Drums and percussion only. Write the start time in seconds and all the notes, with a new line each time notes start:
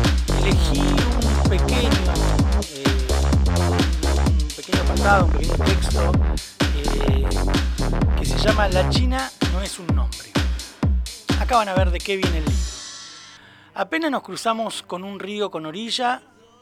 0.04 kick, snare, closed hi-hat
0.18 closed hi-hat
0.28 open hi-hat, ride
0.41 closed hi-hat
0.51 kick, closed hi-hat
0.65 closed hi-hat
0.75 open hi-hat, ride
0.88 closed hi-hat
0.98 kick, snare, closed hi-hat
1.12 closed hi-hat
1.22 open hi-hat, ride
1.35 closed hi-hat
1.45 kick, closed hi-hat
1.59 closed hi-hat
1.69 open hi-hat, ride
1.92 kick, snare, closed hi-hat
2.05 closed hi-hat
2.15 open hi-hat, ride
2.29 closed hi-hat
2.39 kick, closed hi-hat
2.52 closed hi-hat
2.62 open hi-hat, ride
2.76 closed hi-hat
2.86 kick, snare, closed hi-hat
2.99 closed hi-hat
3.09 open hi-hat, ride
3.23 closed hi-hat
3.33 kick, closed hi-hat
3.46 closed hi-hat
3.56 open hi-hat, ride
3.79 kick, snare, closed hi-hat
3.93 closed hi-hat
4.03 open hi-hat, ride
4.16 closed hi-hat
4.26 kick, closed hi-hat
4.40 closed hi-hat
4.50 open hi-hat, ride
4.63 closed hi-hat
4.73 kick, snare, closed hi-hat
4.87 closed hi-hat
4.97 open hi-hat, ride
5.10 closed hi-hat
5.20 kick
5.44 open hi-hat
5.67 kick, snare
5.91 open hi-hat
6.14 kick
6.37 open hi-hat
6.61 kick, snare
6.84 open hi-hat
7.08 kick
7.31 open hi-hat
7.55 kick, snare
7.78 open hi-hat
8.01 kick
8.25 open hi-hat
8.48 kick, snare
8.72 open hi-hat
8.95 kick
9.19 open hi-hat
9.42 kick, snare
9.66 open hi-hat
9.89 kick
10.12 open hi-hat
10.36 kick, snare
10.59 open hi-hat
10.83 kick
11.06 open hi-hat
11.30 kick, snare
11.53 open hi-hat
11.76 kick
12.00 open hi-hat
12.23 kick, snare
12.47 kick, crash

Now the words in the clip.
elegí un pequeño, eh, un pequeño apartado, un pequeño texto que se llama La China no es un nombre. Acá van a ver de qué viene el libro. Apenas nos cruzamos con un río con orilla,